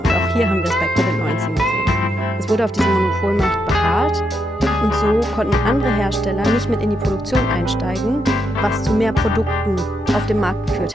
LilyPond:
<<
  \new Staff \with { instrumentName = "Electric slide guitar" } { \time 12/8 \key e \phrygian \tempo 4. = 66 e''4 c''4. c''4. r8 b'4 a'8 | gis'4. gis'2 r2 r8 | r1. | }
  \new Staff \with { instrumentName = "Upright piano" } { \time 12/8 \key e \phrygian <e' g' a'>8 <e' g' a'>8 <e' g' a'>8 <e' g' a'>8 <e' g' a'>8 <e' g' a'>8 <e' g' a'>8 <e' g' c''>8 <e' g' a'>8 <e' g' a'>8 <e' g' a'>8 <e' g' a'>8 | <d' g' gis'>8 <d' g' gis'>8 <d' g' b'>8 <d' g' gis'>8 <d' g' b'>8 <d' g' gis'>8 <d' g' gis'>8 <d' g' gis'>8 <d' g' gis'>8 <d' g' gis'>8 <d' g' gis'>8 <d' g' gis'>8 | <c' g' b'>8 <c' g' b'>8 <c' g' c''>8 <c' g' b'>8 <c' g' b'>8 <c' g' b'>8 <d' g' gis'>8 <d' g' gis'>8 <d' g' b'>8 <d' g' gis'>8 <d' g' gis'>8 <d' g' gis'>8 | }
  \new Staff \with { instrumentName = "Tonewheel organ" } { \time 12/8 \key e \phrygian <f e' a'>1. | <gis d' gis'>1. | <g c' a'>2. <d' g' gis'>2. | }
  \new Staff \with { instrumentName = "Clean electric guitar" } { \time 12/8 \key e \phrygian <f a c' e'>8 r4 <a c' e'>8 <f a c' e'>8 r8 <f a c' e'>8 <a c' e'>8 r8 <a c' e'>8 r4 | <e gis d' g'>8 r4 <gis d' g'>8 <e gis d' g'>8 r8 <e gis d' g'>8 <gis d' g'>8 r8 <gis d' g'>8 r4 | <a e' g' c''>8 r4 <e' g' c''>8 <a e' g' c''>8 r8 <e gis d' g'>8 <gis d' g'>8 r8 <gis d' g'>8 r4 | }
  \new Staff \with { instrumentName = "Fingered electric bass" } { \clef bass \time 12/8 \key e \phrygian f,4. a,4. g,4. f,4. | e,4. d,4. b,,4. g,,4. | a,,4. g,,4. e,,4. gis,,4. | }
  \new DrumStaff \with { instrumentName = "Drums" } \drummode { \time 12/8 <hh bd>4 hh8 <hh sn>4 <hh bd sn>8 <hh bd>4 hh8 <hh sn>4 <hh bd sn>8 | <hh bd>4 hh8 <hh sn>4 <hh sn>8 <hh bd>4 hh8 <hh sn>4 <hh bd>8 | <hh bd>4 hh8 <hh sn>4 <hh bd>8 <hh bd>4 hh8 <hh sn>4 <hh bd>8 | }
>>